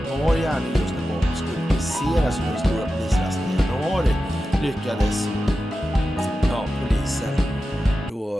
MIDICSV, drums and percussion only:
0, 0, Header, 1, 2, 480
1, 0, Start_track
1, 0, Tempo, 473560
1, 1240, Time_signature, 4, 2, 24, 8
1, 8206, End_track
2, 0, Start_track
2, 0, Title_t, "Drums"
2, 46, Note_on_c, 9, 46, 80
2, 69, Note_on_c, 9, 54, 82
2, 147, Note_off_c, 9, 46, 0
2, 170, Note_off_c, 9, 54, 0
2, 284, Note_on_c, 9, 36, 112
2, 293, Note_on_c, 9, 54, 87
2, 385, Note_off_c, 9, 36, 0
2, 395, Note_off_c, 9, 54, 0
2, 515, Note_on_c, 9, 46, 86
2, 534, Note_on_c, 9, 54, 81
2, 616, Note_off_c, 9, 46, 0
2, 635, Note_off_c, 9, 54, 0
2, 761, Note_on_c, 9, 36, 109
2, 763, Note_on_c, 9, 38, 112
2, 764, Note_on_c, 9, 54, 107
2, 863, Note_off_c, 9, 36, 0
2, 864, Note_off_c, 9, 38, 0
2, 866, Note_off_c, 9, 54, 0
2, 1001, Note_on_c, 9, 46, 87
2, 1012, Note_on_c, 9, 54, 32
2, 1103, Note_off_c, 9, 46, 0
2, 1113, Note_off_c, 9, 54, 0
2, 1236, Note_on_c, 9, 49, 103
2, 1241, Note_on_c, 9, 36, 116
2, 1338, Note_off_c, 9, 49, 0
2, 1343, Note_off_c, 9, 36, 0
2, 1485, Note_on_c, 9, 46, 86
2, 1485, Note_on_c, 9, 54, 81
2, 1586, Note_off_c, 9, 54, 0
2, 1587, Note_off_c, 9, 46, 0
2, 1725, Note_on_c, 9, 36, 114
2, 1727, Note_on_c, 9, 54, 98
2, 1734, Note_on_c, 9, 38, 118
2, 1826, Note_off_c, 9, 36, 0
2, 1829, Note_off_c, 9, 54, 0
2, 1835, Note_off_c, 9, 38, 0
2, 1966, Note_on_c, 9, 46, 93
2, 1966, Note_on_c, 9, 54, 76
2, 2067, Note_off_c, 9, 54, 0
2, 2068, Note_off_c, 9, 46, 0
2, 2202, Note_on_c, 9, 36, 109
2, 2211, Note_on_c, 9, 54, 72
2, 2303, Note_off_c, 9, 36, 0
2, 2313, Note_off_c, 9, 54, 0
2, 2441, Note_on_c, 9, 46, 81
2, 2444, Note_on_c, 9, 54, 73
2, 2543, Note_off_c, 9, 46, 0
2, 2545, Note_off_c, 9, 54, 0
2, 2681, Note_on_c, 9, 36, 123
2, 2682, Note_on_c, 9, 54, 85
2, 2695, Note_on_c, 9, 38, 109
2, 2782, Note_off_c, 9, 36, 0
2, 2784, Note_off_c, 9, 54, 0
2, 2797, Note_off_c, 9, 38, 0
2, 2928, Note_on_c, 9, 46, 82
2, 3029, Note_off_c, 9, 46, 0
2, 3160, Note_on_c, 9, 36, 114
2, 3262, Note_off_c, 9, 36, 0
2, 3394, Note_on_c, 9, 54, 67
2, 3404, Note_on_c, 9, 46, 84
2, 3495, Note_off_c, 9, 54, 0
2, 3506, Note_off_c, 9, 46, 0
2, 3632, Note_on_c, 9, 54, 89
2, 3636, Note_on_c, 9, 36, 117
2, 3643, Note_on_c, 9, 38, 108
2, 3734, Note_off_c, 9, 54, 0
2, 3737, Note_off_c, 9, 36, 0
2, 3745, Note_off_c, 9, 38, 0
2, 3872, Note_on_c, 9, 54, 72
2, 3877, Note_on_c, 9, 46, 88
2, 3973, Note_off_c, 9, 54, 0
2, 3978, Note_off_c, 9, 46, 0
2, 4110, Note_on_c, 9, 54, 69
2, 4116, Note_on_c, 9, 36, 117
2, 4212, Note_off_c, 9, 54, 0
2, 4217, Note_off_c, 9, 36, 0
2, 4352, Note_on_c, 9, 54, 65
2, 4356, Note_on_c, 9, 46, 78
2, 4454, Note_off_c, 9, 54, 0
2, 4457, Note_off_c, 9, 46, 0
2, 4582, Note_on_c, 9, 54, 96
2, 4596, Note_on_c, 9, 36, 117
2, 4606, Note_on_c, 9, 38, 114
2, 4684, Note_off_c, 9, 54, 0
2, 4697, Note_off_c, 9, 36, 0
2, 4707, Note_off_c, 9, 38, 0
2, 4831, Note_on_c, 9, 46, 82
2, 4932, Note_off_c, 9, 46, 0
2, 5068, Note_on_c, 9, 49, 104
2, 5074, Note_on_c, 9, 36, 118
2, 5170, Note_off_c, 9, 49, 0
2, 5175, Note_off_c, 9, 36, 0
2, 5305, Note_on_c, 9, 46, 88
2, 5314, Note_on_c, 9, 54, 78
2, 5406, Note_off_c, 9, 46, 0
2, 5415, Note_off_c, 9, 54, 0
2, 5552, Note_on_c, 9, 36, 114
2, 5552, Note_on_c, 9, 54, 94
2, 5556, Note_on_c, 9, 38, 113
2, 5653, Note_off_c, 9, 54, 0
2, 5654, Note_off_c, 9, 36, 0
2, 5657, Note_off_c, 9, 38, 0
2, 5788, Note_on_c, 9, 46, 92
2, 5804, Note_on_c, 9, 54, 70
2, 5889, Note_off_c, 9, 46, 0
2, 5905, Note_off_c, 9, 54, 0
2, 6029, Note_on_c, 9, 54, 73
2, 6034, Note_on_c, 9, 36, 106
2, 6131, Note_off_c, 9, 54, 0
2, 6135, Note_off_c, 9, 36, 0
2, 6269, Note_on_c, 9, 46, 80
2, 6281, Note_on_c, 9, 54, 70
2, 6370, Note_off_c, 9, 46, 0
2, 6383, Note_off_c, 9, 54, 0
2, 6513, Note_on_c, 9, 54, 94
2, 6515, Note_on_c, 9, 36, 119
2, 6521, Note_on_c, 9, 38, 109
2, 6615, Note_off_c, 9, 54, 0
2, 6616, Note_off_c, 9, 36, 0
2, 6622, Note_off_c, 9, 38, 0
2, 6755, Note_on_c, 9, 46, 85
2, 6857, Note_off_c, 9, 46, 0
2, 6998, Note_on_c, 9, 54, 26
2, 6999, Note_on_c, 9, 36, 126
2, 7099, Note_off_c, 9, 54, 0
2, 7100, Note_off_c, 9, 36, 0
2, 7239, Note_on_c, 9, 46, 81
2, 7241, Note_on_c, 9, 54, 76
2, 7340, Note_off_c, 9, 46, 0
2, 7342, Note_off_c, 9, 54, 0
2, 7480, Note_on_c, 9, 54, 91
2, 7481, Note_on_c, 9, 36, 115
2, 7486, Note_on_c, 9, 38, 105
2, 7581, Note_off_c, 9, 54, 0
2, 7583, Note_off_c, 9, 36, 0
2, 7588, Note_off_c, 9, 38, 0
2, 7724, Note_on_c, 9, 46, 82
2, 7727, Note_on_c, 9, 54, 78
2, 7826, Note_off_c, 9, 46, 0
2, 7828, Note_off_c, 9, 54, 0
2, 7961, Note_on_c, 9, 54, 74
2, 7962, Note_on_c, 9, 36, 108
2, 8062, Note_off_c, 9, 54, 0
2, 8063, Note_off_c, 9, 36, 0
2, 8206, End_track
0, 0, End_of_file